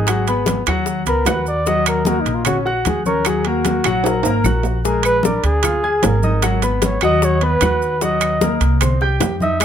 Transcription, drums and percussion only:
0.07 high bongo, high timbale, claves, maracas
0.27 high bongo, high conga, high timbale, maracas
0.46 high bongo, high conga, high timbale, maracas
0.66 high bongo, high conga, high timbale, claves, maracas
0.86 high bongo, high conga, maracas
1.06 high bongo, high conga, high timbale, maracas
1.25 high bongo, low bongo, high conga, high timbale, low timbale, claves, maracas
1.46 high conga, maracas
1.66 high bongo, high conga, maracas
1.85 high bongo, high conga, high timbale, claves, maracas
2.05 high bongo, high conga, maracas
2.26 high bongo, high conga, high timbale, maracas
2.45 high bongo, high conga, low conga, high timbale, claves, maracas
2.67 high bongo, high conga
2.85 high bongo, low bongo, high conga, high timbale, maracas
3.06 high conga, maracas
3.25 high bongo, high conga, high timbale, claves, maracas
3.45 high bongo, high conga, high timbale
3.65 high bongo, high conga, high timbale, maracas
3.84 high bongo, high conga, high timbale, claves, maracas
4.04 high bongo, high conga, high timbale, maracas
4.23 high bongo, high conga, high timbale, maracas
4.44 high bongo, low bongo, high conga, claves, maracas
4.63 high conga, low timbale, maracas
4.84 high bongo, high conga, maracas
5.03 high bongo, high conga, high timbale, claves, maracas
5.23 high bongo, high conga, maracas
5.44 high bongo, high conga, high timbale, maracas
5.63 high bongo, high conga, low conga, high timbale, claves, maracas
5.83 high bongo, high conga
6.03 high bongo, low bongo, high conga, high timbale, low timbale, maracas
6.23 high conga, maracas
6.42 high bongo, high conga, high timbale, claves, maracas
6.62 high bongo, high conga, high timbale, maracas
6.82 high bongo, high conga, high timbale, maracas
7.01 high bongo, high conga, high timbale, claves, maracas
7.22 high bongo, high conga, maracas
7.41 high bongo, high conga, high timbale
7.61 high bongo, low bongo, high conga, high timbale, claves, maracas
7.82 high conga, maracas
8.01 high bongo, high conga, maracas
8.21 high bongo, high conga, high timbale, claves, maracas
8.41 high bongo, high conga, maracas
8.61 high bongo, high conga, high timbale, maracas
8.81 high bongo, high conga, low conga, high timbale, claves, maracas
9.01 high bongo, high conga
9.20 high bongo, low bongo, high conga, high timbale, low timbale, maracas
9.40 high conga, maracas
9.60 high bongo, high timbale

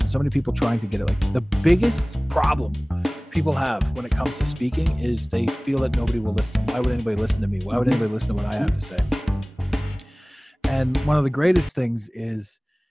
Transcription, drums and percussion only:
0.00 kick, closed hi-hat
0.32 closed hi-hat
0.62 snare, closed hi-hat
0.92 closed hi-hat
1.08 kick, snare
1.22 kick, closed hi-hat
1.52 kick, snare, open hi-hat
1.69 kick
1.83 snare, closed hi-hat
1.98 kick, snare
2.13 closed hi-hat
2.31 snare
2.44 kick, closed hi-hat
2.74 closed hi-hat
3.05 snare, closed hi-hat
3.35 closed hi-hat
3.51 snare
3.65 closed hi-hat
3.81 kick
3.95 snare, open hi-hat
4.12 kick
4.26 snare, closed hi-hat
4.41 kick, snare
4.56 closed hi-hat
4.73 snare
4.86 kick, closed hi-hat
5.17 closed hi-hat
5.48 snare, closed hi-hat
5.77 closed hi-hat
5.93 kick, snare
6.07 kick, closed hi-hat
6.38 kick, snare, open hi-hat
6.55 kick
6.68 snare, closed hi-hat
6.84 kick, snare
6.99 closed hi-hat
7.17 snare
7.30 kick, closed hi-hat
7.61 closed hi-hat
7.91 snare, closed hi-hat
8.21 closed hi-hat
8.37 snare
8.52 closed hi-hat
8.68 kick
8.82 snare, open hi-hat
8.98 kick
9.12 snare, closed hi-hat
9.28 kick
9.42 closed hi-hat
9.59 snare
9.73 kick, snare, crash
10.64 kick, snare
10.95 kick, snare
11.56 kick, snare, crash

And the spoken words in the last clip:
and so many people trying to get it like the biggest problem people have when it comes to speaking is they feel that nobody will listen why would anybody listen to me why would mm-hmm. anybody listen to what i have mm-hmm. to say and one of the greatest things is